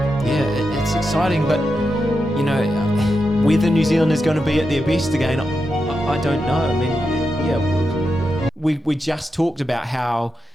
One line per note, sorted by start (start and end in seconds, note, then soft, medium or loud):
0.00 0.17 C#2 medium
0.00 0.17 C#3 medium
0.00 0.19 C#3 soft
0.00 0.19 G#3 soft
0.00 0.19 C#5 soft
0.06 0.23 G#4 soft
0.06 0.23 A#4 medium
0.06 0.23 F5 soft
0.22 0.67 G#1 medium
0.22 0.68 G#2 medium
0.22 4.13 D#3 medium
0.22 4.13 G#3 soft
0.22 0.39 D#4 soft
0.22 0.55 D#4 medium
0.22 0.39 B4 medium
0.22 4.13 B4 medium
0.22 0.74 B4 medium
0.22 0.54 D#5 medium
0.40 0.57 G#4 soft
0.40 0.57 D#5 soft
0.56 0.73 D#4 soft
0.56 0.64 D#4 medium
0.56 0.73 B4 soft
0.56 0.76 D#5 medium
0.56 0.73 D#5 medium
0.72 1.18 G#1 medium
0.72 1.18 G#2 medium
0.72 1.07 F4 medium
0.72 0.90 G#4 medium
0.72 1.23 C#5 medium
0.72 0.90 D#5 soft
0.72 1.06 F5 medium
0.72 1.08 F5 medium
0.89 1.05 D#4 soft
0.89 1.05 B4 soft
1.05 1.22 D#4 medium
1.05 1.23 G#4 soft
1.05 1.23 D#5 soft
1.05 1.24 D#5 medium
1.05 1.14 D#5 medium
1.23 1.70 G#1 medium
1.23 1.69 G#2 medium
1.23 1.40 D#4 medium
1.23 1.41 D#4 soft
1.23 1.41 B4 soft
1.23 2.26 B4 medium
1.23 1.41 D#5 medium
1.41 1.75 C#4 medium
1.41 1.58 G#4 soft
1.41 1.75 C#5 medium
1.41 1.77 C#5 medium
1.41 1.58 D#5 soft
1.58 1.74 D#4 soft
1.58 1.74 B4 soft
1.74 2.21 G#1 medium
1.74 2.21 G#2 medium
1.74 1.93 B3 medium
1.74 1.92 G#4 soft
1.74 1.95 B4 medium
1.74 1.83 B4 medium
1.74 1.92 D#5 soft
1.92 2.27 A#3 medium
1.92 2.10 D#4 soft
1.92 2.27 A#4 medium
1.92 2.10 B4 soft
2.09 2.27 G#4 soft
2.09 2.27 D#5 soft
2.27 2.73 G#1 medium
2.27 2.73 G#2 soft
2.27 3.80 G#3 medium
2.27 2.43 D#4 soft
2.27 3.82 G#4 medium
2.27 3.58 G#4 medium
2.27 2.43 B4 soft
2.27 4.05 B4 soft
2.45 2.62 G#4 soft
2.45 2.62 D#5 soft
2.62 2.79 D#4 soft
2.62 2.79 B4 soft
2.78 3.24 G#1 soft
2.78 3.24 G#2 soft
2.78 2.96 G#4 soft
2.78 2.96 D#5 soft
2.96 3.12 D#4 soft
2.96 3.12 B4 soft
3.14 3.31 G#4 soft
3.14 3.31 D#5 soft
3.30 3.76 G#1 soft
3.30 3.76 G#2 medium
3.30 3.48 D#4 soft
3.30 3.48 B4 soft
3.47 3.65 G#4 soft
3.47 3.65 D#5 soft
3.64 3.81 D#4 soft
3.64 3.81 B4 soft
3.82 4.28 G#1 soft
3.82 4.28 G#2 soft
3.82 3.99 A#3 medium
3.82 4.00 G#4 soft
3.82 3.99 A#4 medium
3.82 4.00 D#5 soft
3.99 4.34 B3 medium
3.99 4.17 D#4 soft
3.99 4.16 B4 soft
3.99 4.33 B4 soft
3.99 4.36 B4 soft
4.17 4.34 G#4 soft
4.17 4.34 D#5 soft
4.33 4.79 F#1 medium
4.33 4.79 F#2 soft
4.33 8.38 D#3 soft
4.33 8.37 A#3 soft
4.33 4.51 C#4 medium
4.33 4.50 F#4 soft
4.33 8.37 A#4 soft
4.33 4.49 A#4 soft
4.33 4.53 C#5 medium
4.33 4.51 C#5 medium
4.50 4.84 D#4 medium
4.50 4.66 F#4 soft
4.50 4.66 A#4 soft
4.50 4.85 D#5 medium
4.50 4.86 D#5 medium
4.67 4.84 F#4 soft
4.67 4.83 A#4 soft
4.85 5.30 F#1 soft
4.85 5.31 F#2 medium
4.85 5.02 C#4 medium
4.85 4.99 F#4 soft
4.85 4.99 A#4 soft
4.85 5.02 C#5 medium
5.00 5.35 D#4 medium
5.00 5.17 F#4 soft
5.00 5.17 A#4 soft
5.00 5.35 D#5 medium
5.00 5.36 D#5 medium
5.18 5.34 F#4 soft
5.18 5.34 A#4 soft
5.35 5.81 F#1 medium
5.35 5.82 F#2 medium
5.35 5.69 D#4 medium
5.35 5.52 F#4 soft
5.35 5.52 A#4 soft
5.35 5.84 A#4 medium
5.35 5.70 D#5 medium
5.53 5.68 F#4 soft
5.53 5.68 A#4 soft
5.69 5.85 F#4 soft
5.69 5.88 F#4 medium
5.69 5.86 A#4 soft
5.69 5.87 F#5 medium
5.69 5.77 F#5 medium
5.87 6.32 F#1 soft
5.87 6.33 F#2 medium
5.87 6.21 F4 medium
5.87 6.03 F#4 soft
5.87 6.02 A#4 soft
5.87 6.38 C#5 medium
5.87 6.21 F5 medium
5.87 6.22 F5 medium
6.04 6.19 F#4 soft
6.04 6.19 A#4 soft
6.20 6.38 D#4 medium
6.20 6.37 F#4 soft
6.20 6.38 A#4 soft
6.20 6.39 D#5 medium
6.20 6.41 D#5 medium
6.38 6.83 F#1 medium
6.38 6.83 F#2 medium
6.38 6.54 F#4 soft
6.38 6.89 F#4 medium
6.38 6.54 A#4 soft
6.38 7.91 D#5 soft
6.38 6.88 F#5 medium
6.38 6.72 F#5 medium
6.56 6.71 F#4 soft
6.56 6.71 A#4 soft
6.72 6.88 F#4 soft
6.72 6.88 A#4 soft
6.89 7.34 F#1 medium
6.89 7.34 F#2 medium
6.89 7.06 F4 medium
6.89 7.05 F#4 medium
6.89 7.05 A#4 medium
6.89 7.07 F5 medium
6.89 7.06 F5 medium
7.05 7.39 D#4 medium
7.05 7.22 F#4 soft
7.05 7.22 A#4 soft
7.05 7.40 D#5 medium
7.05 7.39 D#5 medium
7.23 7.38 F#4 soft
7.23 7.38 A#4 soft
7.39 7.84 F#1 medium
7.39 7.84 F#2 medium
7.39 7.56 A#3 medium
7.39 7.55 F#4 soft
7.39 7.46 A#4 medium
7.39 7.55 A#4 soft
7.39 7.58 A#4 medium
7.56 7.90 D#4 medium
7.56 7.71 F#4 medium
7.56 7.71 A#4 soft
7.56 7.90 D#5 medium
7.56 7.91 D#5 medium
7.73 7.89 F#4 medium
7.73 7.89 A#4 medium
7.90 8.35 F#1 medium
7.90 8.35 F#2 medium
7.90 8.06 F#4 medium
7.90 8.06 A#4 medium
7.90 8.07 A#4 medium
8.07 8.23 F#4 medium
8.07 8.23 A#4 medium
8.07 8.24 C#5 medium
8.24 8.41 F#4 soft
8.24 8.41 A#4 medium
8.24 8.41 D#5 medium
8.40 8.49 A#1 medium
8.40 8.49 A#2 medium
8.40 8.49 F3 medium
8.40 8.49 A#3 medium
8.40 8.49 C#4 medium
8.40 8.49 F4 medium
8.40 8.49 A#4 medium
8.40 8.49 C#5 medium
8.40 8.49 F5 medium